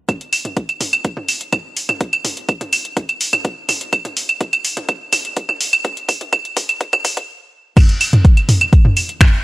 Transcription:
0.09 kick, closed hi-hat, mid tom, claves
0.21 closed hi-hat
0.33 open hi-hat, claves
0.45 closed hi-hat, mid tom
0.57 kick, closed hi-hat
0.69 closed hi-hat, claves
0.81 mid tom, open hi-hat
0.93 closed hi-hat, claves
1.05 kick, closed hi-hat
1.17 mid tom
1.28 open hi-hat, claves
1.41 closed hi-hat
1.53 kick, closed hi-hat, mid tom, claves
1.77 open hi-hat
1.89 closed hi-hat, mid tom, claves
2.01 kick, closed hi-hat
2.13 closed hi-hat, claves
2.25 mid tom, open hi-hat
2.37 closed hi-hat
2.49 kick, closed hi-hat, claves
2.61 closed hi-hat, mid tom
2.73 open hi-hat, claves
2.85 closed hi-hat
2.97 kick, closed hi-hat, mid tom
3.09 closed hi-hat, claves
3.21 open hi-hat
3.33 closed hi-hat, mid tom, claves
3.45 kick, closed hi-hat
3.69 mid tom, open hi-hat, claves
3.81 closed hi-hat
3.93 kick, closed hi-hat, claves
4.05 closed hi-hat, mid tom
4.17 open hi-hat
4.29 closed hi-hat, claves
4.41 kick, closed hi-hat, mid tom
4.53 closed hi-hat, claves
4.65 open hi-hat
4.77 closed hi-hat, mid tom
4.89 kick, closed hi-hat, claves
5.13 mid tom, open hi-hat, claves
5.25 closed hi-hat
5.37 kick, closed hi-hat
5.49 mid tom, claves
5.61 open hi-hat
5.73 closed hi-hat, claves
5.85 kick, closed hi-hat, mid tom
5.97 closed hi-hat
6.09 kick, open hi-hat, claves
6.21 closed hi-hat, mid tom
6.33 kick, closed hi-hat, claves
6.45 closed hi-hat
6.57 kick, mid tom, open hi-hat
6.69 closed hi-hat, claves
6.81 kick, closed hi-hat
6.93 kick, closed hi-hat, mid tom, claves
7.05 kick, open hi-hat
7.17 kick, closed hi-hat
7.77 kick, closed hi-hat, mid tom, crash, claves
7.89 closed hi-hat
8.01 open hi-hat, claves
8.13 closed hi-hat, mid tom
8.25 kick, closed hi-hat
8.37 closed hi-hat, claves
8.49 mid tom, open hi-hat
8.61 closed hi-hat, claves
8.73 kick, closed hi-hat
8.85 mid tom
8.97 open hi-hat, claves
9.09 closed hi-hat
9.21 finger snap, kick, closed hi-hat, mid tom, claves

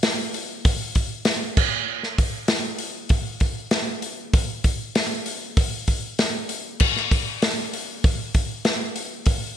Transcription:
0.03 snare, open hi-hat
0.34 open hi-hat
0.65 kick, open hi-hat
0.95 kick, open hi-hat
1.25 snare, open hi-hat
1.57 kick, crash
2.03 snare
2.18 kick, open hi-hat
2.48 snare, open hi-hat
2.79 open hi-hat
3.09 kick, open hi-hat
3.40 kick, open hi-hat
3.71 snare, open hi-hat
4.02 open hi-hat
4.34 kick, open hi-hat
4.64 kick, open hi-hat
4.95 snare, open hi-hat
5.26 open hi-hat
5.57 kick, open hi-hat
5.88 kick, open hi-hat
6.19 snare, open hi-hat
6.49 open hi-hat
6.80 kick, crash
6.96 snare
7.11 kick, open hi-hat
7.42 snare, open hi-hat
7.73 open hi-hat
8.04 kick, open hi-hat
8.34 kick, open hi-hat
8.65 snare, open hi-hat
8.96 open hi-hat
9.26 kick, open hi-hat

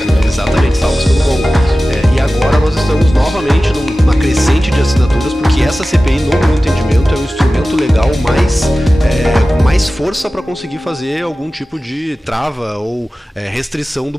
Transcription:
Already playing: D#4 F5 D#6
0.08 D#1 C#4 D#4 G4 A#4 C#5, kick, closed hi-hat, tambourine
0.22 finger snap, snare, closed hi-hat, tambourine
0.28 G4
0.33 closed hi-hat, open hi-hat, tambourine
0.47 D#1 D#4 F4 G4 A#4 C#5, finger snap, snare, closed hi-hat, tambourine
0.57 A#4, kick, snare, clap, closed hi-hat, tambourine
0.71 closed hi-hat
0.81 D#1 D#4 G4 A#4 C#5, closed hi-hat, open hi-hat, tambourine
0.95 D#5, closed hi-hat, tambourine
1.06 A#4, kick, closed hi-hat, tambourine
1.20 D#1 D#4 G4 A#4 C#5, closed hi-hat, tambourine
1.30 closed hi-hat, open hi-hat, tambourine
1.44 D#1 D#4 G4 A#4 F5, snare, closed hi-hat, tambourine
1.55 kick, snare, clap, closed hi-hat, tambourine
1.69 D#1 D#4 G4 A#4 D#5, closed hi-hat
1.79 closed hi-hat, open hi-hat, tambourine
1.92 finger snap, snare, tambourine
2.03 G#1 C4 D#4 G4 G#4 C5, kick, closed hi-hat, tambourine
2.17 finger snap, closed hi-hat, tambourine
2.27 A#4, closed hi-hat, open hi-hat, tambourine
2.41 G#1 D#4 G4 G#4 A#4 C5, finger snap, snare, closed hi-hat, tambourine
2.52 kick, snare, clap, closed hi-hat, tambourine
2.66 closed hi-hat
2.71 G#3
2.77 G#1 D#4 G4 G#4 C5, closed hi-hat, open hi-hat, tambourine
2.81 G5
2.91 snare, closed hi-hat, tambourine
3.01 kick, closed hi-hat, tambourine
3.15 G#1 D#4 G4 G#4 C5, closed hi-hat, tambourine
3.25 closed hi-hat, open hi-hat, tambourine
3.39 G#4, closed hi-hat, tambourine
3.49 G#4, kick, snare, clap, closed hi-hat, tambourine
3.63 G#1 D#4 G4 G#4 C5, snare, closed hi-hat
3.74 C#4 D#4, closed hi-hat, open hi-hat, tambourine
3.88 finger snap, tambourine
3.93 C5
3.99 C#2 C#4 D#4 F4 G#4 C5, kick, closed hi-hat, tambourine
4.12 finger snap, snare, closed hi-hat, tambourine
4.22 D#4, closed hi-hat, open hi-hat, tambourine
4.37 C#2 C#4 F4 G#4 C5, finger snap, snare, closed hi-hat, tambourine
4.47 kick, snare, clap, closed hi-hat, tambourine
4.61 F5, closed hi-hat
4.72 C#2 C#4 F4 G#4 C5, closed hi-hat, open hi-hat, tambourine
4.86 closed hi-hat, tambourine
4.96 kick, closed hi-hat, tambourine
5.10 C#2 C#4 F4 G#4 C5, closed hi-hat, tambourine
5.20 D#4, closed hi-hat, open hi-hat, tambourine
5.35 snare, tambourine
5.45 kick, snare, clap, closed hi-hat, tambourine
5.59 C#2 C#4 F4 G#4 C5, closed hi-hat
5.69 D#4, closed hi-hat, open hi-hat, tambourine
5.83 finger snap, snare, tambourine
5.91 F1 D#4 F4 G#4 C5, kick, closed hi-hat, tambourine
6.07 finger snap, closed hi-hat, tambourine
6.18 A#4, closed hi-hat, open hi-hat, tambourine
6.31 F1 D#4 F4 G#4 A#4 C5, finger snap, snare, closed hi-hat, tambourine
6.42 kick, snare, clap, closed hi-hat, tambourine
6.57 closed hi-hat
6.67 F1 D#4 F4 G#4 C5, closed hi-hat, open hi-hat, tambourine
6.81 snare, closed hi-hat, tambourine
6.91 kick, closed hi-hat, tambourine
7.05 F1 D#4 F4 G#4 C5, closed hi-hat, tambourine
7.16 closed hi-hat, open hi-hat, tambourine
7.30 G#4, closed hi-hat, tambourine
7.40 G#4, kick, snare, clap, closed hi-hat, tambourine
7.54 F2 D#4 F4 G#4 C5, snare, closed hi-hat
7.64 D#4, closed hi-hat, open hi-hat, tambourine
7.79 finger snap, tambourine
7.89 D#1 C#4 D#4 G4 A#4 C#5, kick, closed hi-hat, tambourine
8.03 finger snap, snare, closed hi-hat, tambourine
8.13 closed hi-hat, open hi-hat, tambourine
8.27 D#1 D#4 F4 G4 A#4 C#5, finger snap, snare, closed hi-hat, tambourine
8.37 G4 A#4, kick, snare, clap, closed hi-hat, tambourine
8.51 closed hi-hat, tambourine
8.62 D#1 D#4 G4 A#4 C#5, closed hi-hat, open hi-hat, tambourine
8.76 D#5, closed hi-hat, tambourine
8.86 A#4, kick, snare, closed hi-hat, tambourine
9.00 D#1 D#4 G4 A#4 C#5, snare, closed hi-hat, tambourine
9.11 closed hi-hat, open hi-hat, tambourine
9.25 D#1 D#4 G4 A#4 F5, snare, closed hi-hat, tambourine
9.35 kick, snare, clap, closed hi-hat, tambourine
9.49 D#2 D#4 G4 A#4 D#5, closed hi-hat
9.59 G#1 C4 D#4 G4 G#4 C5, kick, tambourine
9.68 G#4
9.73 tambourine
10.00 G5

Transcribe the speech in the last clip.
exatamente, salvos pelo gongo. É, e agora nós estamos novamente numa crescente de assinaturas, porque essa CPI, no meu entendimento, é o instrumento legal mais é, com mais força para conseguir fazer algum tipo de trava ou é, restrição do